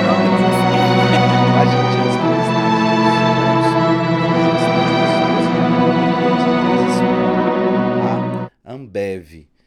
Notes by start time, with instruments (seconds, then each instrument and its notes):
Already playing: double bass section A1, cello section E3, viola section F#3 C4, violin section E4 F#4 E5
0.27 double bass section B1, cello section F#3, viola section B3, violin section D#4 B4 F#5
1.72 cello section G3, violin section G5
2.19 double bass section C2, viola section E3 E4, cello section A3, violin section E4 A4 A5
3.77 cello section E3, violin section E5
4.33 double bass section B1, cello section G3, viola section B3, violin section B4 G5
5.48 cello section F#3, violin section F#5
6.62 viola section F#3, violin section D#4